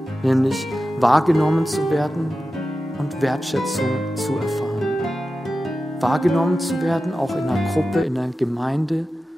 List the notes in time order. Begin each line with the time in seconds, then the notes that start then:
0.06 G#2 D#3 C4 D#4
0.51 A#4
0.72 G#4
1.30 D#3
1.35 G#4
1.73 G4
1.90 C3
2.30 C#3
2.53 D#3 F#3 C#4 D#4
2.94 C#4 D#4
3.12 F3
3.53 F#3 B4
3.73 G#2 D#3 C4 D#4
3.78 C5
4.18 A4
4.36 A2
4.42 G#4
4.77 C3 G4
4.99 C#3 F3 A#3
5.04 F4
5.45 G4
5.65 D#4
6.03 C4
6.25 F3 C#4
6.69 C4
6.91 D#4
7.29 E4
7.50 G2 G3 A#3
7.55 F4
7.93 F#4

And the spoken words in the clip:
nämlich wahrgenommen zu werden und Wertschätzung zu erfahren. Wahrgenommen zu werden, auch in einer Gruppe, in einer Gemeinde,